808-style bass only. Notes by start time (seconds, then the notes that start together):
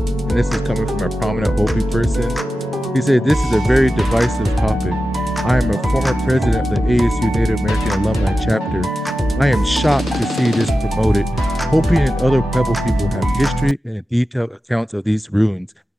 Already playing: F#1
0.30 F#1
1.45 F#1
1.68 F#1
2.04 F#1
3.30 B1
3.65 B1
3.88 A1
3.99 B1
4.45 B1
5.50 B1
5.73 F#3
5.84 B1
6.30 F#2
6.42 B1
6.76 B1
6.99 B1
7.34 B1
7.68 B1
8.14 B1
8.27 B1
8.50 F#3
8.67 B1
9.19 B1
9.53 B1
10.68 E1
11.04 E1
11.27 D1
11.38 E1
11.84 E1
12.88 E1
13.11 B2
13.22 E1